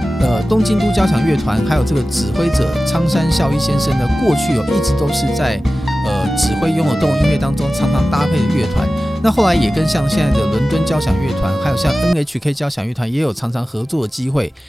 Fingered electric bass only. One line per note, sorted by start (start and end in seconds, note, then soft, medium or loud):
0.00 0.16 D#2 medium
0.20 0.94 A#1 loud
0.98 1.16 D2 medium
1.17 1.71 D2 loud
1.76 2.49 C#2 loud
2.53 2.71 C2 medium
2.73 3.27 C2 medium
3.31 4.05 A1 loud
4.09 4.27 D2 loud
4.28 4.82 D2 medium
4.87 5.61 C#2 loud
5.65 5.82 C2 medium
5.82 6.37 C2 medium
6.42 7.16 G2 loud
7.20 7.38 A#1 loud
7.39 7.93 A#1 medium
7.98 8.71 F2 loud
8.76 9.49 D#2 medium
9.54 10.27 A#1 medium
10.31 11.04 C#2 medium
11.09 11.82 F#2 medium
11.87 12.13 B1 medium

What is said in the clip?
呃，东京都交响乐团还有这个指挥者苍山孝一先生呢，过去有、哦、一直都是在呃指挥拥有斗龙音乐当中常常搭配的乐团。那后来也跟像现在的伦敦交响乐团，还有像 NHK 交响乐团也有常常合作的机会。